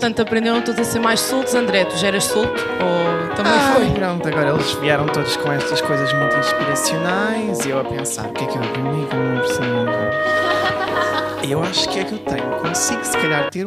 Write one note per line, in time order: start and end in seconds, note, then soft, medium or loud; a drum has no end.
0.00 0.23 G#1 loud
0.00 0.77 G#3 medium
0.00 0.78 C#4 medium
0.00 0.78 F4 medium
0.00 0.78 A#4 medium
0.00 kick medium
0.00 closed hi-hat medium
0.00 muted conga medium
0.17 0.24 G#3 medium
0.27 0.51 F#5 medium
0.27 muted clean electric guitar stroke soft
0.27 kick medium
0.27 closed hi-hat medium
0.27 low conga medium
0.42 0.49 G#3 medium
0.52 0.74 A#1 medium
0.52 1.06 F4 medium
0.52 0.77 G#5 medium
0.52 snare medium
0.52 closed hi-hat medium
0.52 high conga medium
0.77 0.99 F#1 loud
0.77 0.97 G#3 medium
0.77 0.87 A#3 medium
0.77 0.98 C#4 medium
0.77 0.97 F4 medium
0.77 0.98 A#4 loud
0.77 1.01 A#5 medium
0.77 kick medium
0.77 open hi-hat medium
0.77 high conga medium
1.03 1.24 G#1 loud
1.03 1.79 G#3 medium
1.03 1.12 G#3 medium
1.03 1.79 B3 medium
1.03 1.79 D#4 medium
1.03 1.79 F#4 medium
1.03 1.30 G#4 loud
1.03 1.79 B4 medium
1.03 kick loud
1.03 crash medium
1.03 muted conga soft
1.17 muted clean electric guitar stroke soft
1.17 closed hi-hat soft
1.28 1.38 B3 medium
1.28 1.80 B4 loud
1.28 closed hi-hat medium
1.42 1.52 G#2 medium
1.42 kick medium
1.42 closed hi-hat soft
1.54 muted clean electric guitar stroke soft
1.54 snare loud
1.54 high conga medium
1.67 1.77 G#1 medium
1.67 1.75 C#4 medium
1.67 snare soft
1.78 2.00 G#2 loud
1.78 1.88 D#4 medium
1.78 2.31 C#5 loud
1.78 open hi-hat medium
1.78 muted conga soft
1.78 low conga medium
1.93 closed hi-hat soft
2.04 closed hi-hat medium
2.04 muted conga medium
2.17 2.27 G#1 medium
2.17 2.26 B3 medium
2.17 closed hi-hat soft
2.29 2.79 G#3 medium
2.29 2.80 B3 medium
2.29 2.80 D#4 medium
2.29 2.81 F#4 medium
2.29 2.56 B4 medium
2.29 2.81 B4 medium
2.29 muted clean electric guitar stroke soft
2.29 closed hi-hat medium
2.43 2.53 A#1 medium
2.43 2.50 C#4 medium
2.43 kick medium
2.43 closed hi-hat soft
2.54 3.05 A#4 loud
2.54 muted clean electric guitar stroke soft
2.54 snare loud
2.54 high conga medium
2.69 2.76 B3 medium
2.80 3.23 C#2 loud
2.80 3.62 G#3 medium
2.80 3.62 C#4 medium
2.80 2.89 D#4 medium
2.80 3.62 D#4 medium
2.80 3.62 F#4 medium
2.80 3.62 B4 medium
2.80 kick loud
2.80 open hi-hat medium
2.80 high conga medium
2.95 snare soft
2.95 closed hi-hat medium
2.95 high conga soft
3.05 3.14 C#4 medium
3.05 3.31 G#4 loud
3.05 closed hi-hat medium
3.05 muted conga soft
3.20 muted clean electric guitar stroke medium
3.20 closed hi-hat soft
3.30 3.39 C#4 medium
3.30 4.06 F#4 medium
3.30 closed hi-hat medium
3.44 3.54 C#3 medium
3.44 closed hi-hat soft
3.57 muted clean electric guitar stroke soft
3.57 snare loud
3.57 high conga medium
3.70 3.79 C#2 loud
3.70 3.77 D#4 medium
3.70 snare soft
3.70 closed hi-hat soft
3.81 4.02 C#3 loud
3.81 3.90 F#4 medium
3.81 open hi-hat medium
3.81 muted conga soft
3.81 low conga medium
3.96 kick medium
3.96 closed hi-hat medium
4.07 closed hi-hat medium
4.07 muted conga medium
4.20 4.30 B2 medium
4.20 4.28 C#4 medium
4.20 closed hi-hat soft
4.32 4.89 G#3 medium
4.32 4.89 C#4 medium
4.32 4.90 D#4 medium
4.32 4.39 F4 medium
4.32 4.90 B4 loud
4.32 muted clean electric guitar stroke soft
4.32 kick medium
4.32 closed hi-hat medium
4.32 low conga medium
4.39 4.93 F#4 medium
4.45 4.55 B1 medium
4.45 4.52 D#4 medium
4.45 closed hi-hat soft
4.58 5.09 G#4 medium
4.58 snare loud
4.58 high conga medium
4.82 5.08 A#1 medium
4.82 4.91 C#4 medium
4.82 open hi-hat medium
4.82 high conga medium
4.97 snare soft
4.97 closed hi-hat medium
5.07 5.29 B1 loud
5.07 5.83 F#3 medium
5.07 5.83 B3 medium
5.07 5.16 B3 medium
5.07 5.83 D#4 medium
5.07 5.84 F#4 medium
5.07 5.35 A#4 medium
5.07 5.84 B4 medium
5.07 kick loud
5.07 closed hi-hat loud
5.21 muted clean electric guitar stroke soft
5.33 5.41 C#4 medium
5.33 5.84 B4 loud
5.33 snare soft
5.33 closed hi-hat medium
5.46 5.56 B2 medium
5.46 kick medium
5.46 closed hi-hat soft
5.58 muted clean electric guitar stroke soft
5.58 snare loud
5.58 high conga medium
5.72 5.79 D#4 medium
5.72 snare soft
5.72 closed hi-hat soft
5.82 6.04 B1 medium
5.82 5.92 D#4 medium
5.82 6.87 D#5 loud
5.82 open hi-hat medium
5.82 muted conga soft
5.82 low conga medium
5.97 closed hi-hat medium
6.08 closed hi-hat medium
6.08 muted conga medium
6.21 6.31 A#2 loud
6.21 6.29 B3 medium
6.21 closed hi-hat soft
6.33 6.59 A#3 medium
6.33 6.59 B3 medium
6.33 6.58 D#4 medium
6.33 6.59 F#4 medium
6.33 6.59 B4 medium
6.33 muted clean electric guitar stroke soft
6.33 closed hi-hat medium
6.46 6.57 A#1 medium
6.46 6.54 C#4 medium
6.46 kick medium
6.46 closed hi-hat soft
6.58 6.80 F1 loud
6.58 7.00 A3 medium
6.58 7.00 C4 medium
6.58 7.00 D#4 medium
6.58 7.00 F4 medium
6.58 7.00 C5 medium
6.58 muted clean electric guitar stroke soft
6.58 snare medium
6.58 high conga medium
6.72 6.80 C4 medium
6.72 closed hi-hat soft
6.83 7.05 A1 medium
6.83 6.93 D#4 medium
6.83 7.35 C#5 loud
6.83 open hi-hat medium
6.83 high conga medium
6.98 closed hi-hat medium
6.98 high conga soft
7.09 7.30 A#1 loud
7.09 7.85 G#3 medium
7.09 7.18 A#3 loud
7.09 7.85 A#3 medium
7.09 7.86 C#4 medium
7.09 7.86 F4 medium
7.09 7.86 A#4 medium
7.09 kick loud
7.09 closed hi-hat loud
7.09 muted conga soft
7.22 muted clean electric guitar stroke soft
7.22 closed hi-hat soft
7.34 7.43 A#3 medium
7.34 snare soft
7.34 closed hi-hat medium
7.48 7.58 A#2 medium
7.48 closed hi-hat soft
7.59 muted clean electric guitar stroke soft
7.59 snare loud
7.59 high conga medium
7.73 7.83 A#1 medium
7.73 7.81 C#4 medium
7.73 snare soft
7.85 8.06 A#2 medium
7.85 7.94 A#3 medium
7.85 open hi-hat medium
7.85 muted conga soft
7.85 low conga medium
7.99 kick loud
7.99 closed hi-hat soft
8.10 closed hi-hat medium
8.10 muted conga medium
8.24 8.34 A#1 medium
8.24 8.31 A#3 medium
8.35 8.92 G#3 loud
8.35 8.92 A#3 medium
8.35 8.93 C#4 medium
8.35 8.93 F4 medium
8.35 8.93 A#4 medium
8.35 muted clean electric guitar stroke soft
8.35 kick medium
8.35 closed hi-hat medium
8.35 low conga medium
8.48 8.59 B1 medium
8.48 8.56 G#3 medium
8.48 closed hi-hat soft
8.56 8.64 G4 medium
8.61 9.13 G#4 medium
8.61 snare loud
8.61 high conga medium
8.74 kick medium
8.74 closed hi-hat soft
8.85 9.07 F#1 medium
8.85 8.94 A#3 medium
8.85 open hi-hat medium
8.85 high conga medium
9.00 snare soft
9.00 closed hi-hat medium
9.00 high conga soft
9.10 9.32 G#1 loud
9.10 9.86 G#3 medium
9.10 9.19 G#3 medium
9.10 9.87 B3 medium
9.10 9.87 D#4 medium
9.10 9.87 F#4 medium
9.10 9.36 A#4 medium
9.10 9.18 A#4 medium
9.10 kick loud
9.10 closed hi-hat loud
9.18 9.90 B4 medium
9.25 muted clean electric guitar stroke soft
9.25 closed hi-hat soft
9.36 9.45 B3 medium
9.36 9.83 B4 loud
9.36 closed hi-hat medium
9.50 9.60 G#2 loud
9.50 kick medium
9.50 closed hi-hat soft
9.61 muted clean electric guitar stroke soft
9.61 snare loud
9.61 high conga medium
9.75 9.85 G#1 loud
9.75 9.82 C#4 medium
9.75 closed hi-hat soft
9.87 10.08 G#2 loud
9.87 9.96 D#4 medium
9.87 10.83 D#5 loud
9.87 open hi-hat medium
9.87 muted conga medium
9.87 low conga medium
10.00 closed hi-hat soft
10.12 closed hi-hat medium
10.12 muted conga medium
10.25 10.35 G#1 medium
10.25 10.33 B3 medium
10.25 closed hi-hat soft
10.36 10.86 G#3 medium
10.36 10.87 B3 medium
10.36 10.86 D#4 medium
10.36 10.87 F#4 medium
10.36 10.88 B4 medium
10.36 muted clean electric guitar stroke soft
10.36 closed hi-hat medium
10.51 10.61 B1 medium
10.51 10.58 C#4 medium
10.51 kick medium
10.51 closed hi-hat soft
10.63 muted clean electric guitar stroke soft
10.63 snare loud
10.63 high conga medium
10.76 10.83 B3 medium
10.87 11.30 C#2 medium
10.87 11.68 G#3 medium
10.87 11.68 C#4 medium
10.87 10.96 D#4 medium
10.87 11.68 D#4 medium
10.87 11.69 F#4 medium
10.87 10.94 A#4 medium
10.87 11.35 D#5 medium
10.87 kick medium
10.87 open hi-hat medium
10.87 high conga medium
10.94 11.72 B4 medium
11.02 snare soft
11.02 closed hi-hat medium
11.13 11.21 C#4 loud
11.13 closed hi-hat medium
11.13 muted conga soft
11.27 muted clean electric guitar stroke medium
11.37 11.46 C#4 medium
11.37 snare soft
11.37 closed hi-hat medium
11.51 11.61 C#3 medium
11.51 closed hi-hat soft
11.63 muted clean electric guitar stroke soft
11.63 snare loud
11.63 high conga medium
11.76 11.86 C#2 medium
11.76 11.84 D#4 medium
11.76 snare soft
11.87 12.09 C#3 loud
11.87 11.97 F#4 medium
11.87 open hi-hat medium
11.87 muted conga soft
11.87 low conga medium
12.02 kick medium
12.02 closed hi-hat medium
12.13 muted fretless electric bass stroke soft
12.13 closed hi-hat medium
12.13 muted conga medium
12.27 12.36 C#3 medium
12.27 12.34 C#4 medium
12.27 closed hi-hat soft
12.38 12.95 G#3 medium
12.38 12.96 C#4 medium
12.38 12.96 D#4 medium
12.38 12.96 F#4 medium
12.38 12.96 B4 loud
12.38 muted clean electric guitar stroke soft
12.38 kick medium
12.38 closed hi-hat medium
12.38 low conga medium
12.51 12.61 C#2 medium
12.51 12.59 D#4 medium
12.51 closed hi-hat medium
12.63 13.10 F#4 medium
12.63 snare loud
12.63 high conga medium
12.77 closed hi-hat soft
12.88 13.14 A#1 medium
12.88 12.97 C#4 medium
12.88 open hi-hat medium
12.88 high conga medium
13.02 snare soft
13.02 closed hi-hat medium
13.02 high conga soft
13.13 13.35 B1 loud
13.13 13.49 B3 medium
13.13 13.22 B3 loud
13.13 13.49 D#4 medium
13.13 13.49 F#4 medium
13.13 13.49 A#4 medium
13.13 13.38 A#4 loud
13.13 13.49 B4 loud
13.13 kick loud
13.13 closed hi-hat medium
13.13 muted conga soft
13.27 muted clean electric guitar stroke soft
13.27 closed hi-hat soft
13.39 13.47 C#4 medium
13.39 13.49 C#5 loud
13.39 snare soft
13.39 closed hi-hat medium